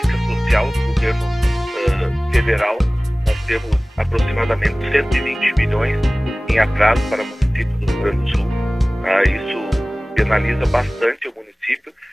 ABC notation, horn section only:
X:1
M:4/4
L:1/16
Q:1/4=65
K:Fdor
V:1 name="Horn section" clef=bass
z16 | z2 [C,F,A,F]2 [C,F,A,F]4 [E,A,CA]4 [E,A,CA]3 z | z2 [D,F,B,F]2 [D,F,B,F]4 [E,G,CG]4 [C,E,G,E]3 z |]